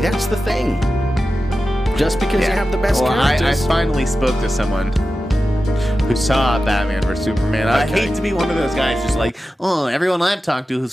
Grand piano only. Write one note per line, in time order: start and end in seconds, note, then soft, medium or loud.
0.12 0.39 G3 medium
0.12 0.39 A#3 medium
0.12 0.39 F4 medium
0.46 0.73 A#3 medium
0.46 0.73 F4 medium
0.82 1.08 G3 medium
0.82 1.08 A#3 medium
0.82 1.08 F4 medium
1.16 1.43 G3 medium
1.16 1.43 A3 medium
1.16 1.43 F4 medium
1.50 1.77 G3 medium
1.50 1.77 A3 medium
1.50 1.77 F4 medium
1.85 2.12 G3 medium
1.85 2.12 A3 medium
1.85 2.12 F4 medium
2.21 2.47 G3 medium
2.21 2.47 A3 medium
2.21 2.47 F4 medium
2.55 2.81 A3 medium
2.55 2.81 F4 medium
2.90 3.16 G3 medium
2.90 3.16 A3 medium
2.90 3.16 F4 medium
3.25 3.50 G3 medium
3.25 3.50 A3 medium
3.25 3.50 F4 medium
3.60 3.85 G3 medium
3.60 3.85 A3 medium
3.60 3.85 F4 medium
3.93 4.19 G3 medium
3.93 4.19 A3 medium
3.93 4.19 F4 medium
4.27 4.53 G3 medium
4.27 4.53 A3 medium
4.27 4.54 F4 medium
4.63 4.88 A3 medium
4.63 4.88 F4 medium
4.98 5.23 G3 medium
4.98 5.23 A3 medium
4.98 5.23 F4 medium
5.32 5.57 G#3 medium
5.32 5.57 A#3 medium
5.32 5.58 D#4 medium
5.67 5.92 G#3 medium
5.67 5.92 A#3 medium
5.67 5.92 D#4 medium
6.00 6.26 G#3 medium
6.00 6.26 A#3 medium
6.00 6.26 D#4 medium
6.34 6.60 G#3 medium
6.34 6.60 A#3 medium
6.34 6.60 D#4 medium
6.69 6.95 A#3 medium
6.69 6.95 D#4 medium
7.02 7.28 G#3 medium
7.02 7.29 A#3 medium
7.02 7.29 D#4 medium
7.36 7.63 G#3 medium
7.36 7.63 A#3 medium
7.36 7.63 D#4 medium
7.70 7.97 G#3 medium
7.70 7.97 A#3 medium
7.70 7.98 D#4 medium
8.05 8.32 G#3 medium
8.05 8.32 A#3 medium
8.05 8.32 D#4 medium
8.39 8.66 G#3 medium
8.39 8.66 A#3 medium
8.39 8.66 D#4 medium
8.73 9.00 A#3 medium
8.73 9.00 D#4 medium
9.08 9.29 G#3 medium
9.08 9.29 A#3 medium
9.08 9.29 D#4 medium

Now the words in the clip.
That's the thing. Just because you have the best Well, I, I finally spoke to someone who saw Batman vs Superman. I Okay. hate to be one of those guys just like, oh, everyone I've talked to who's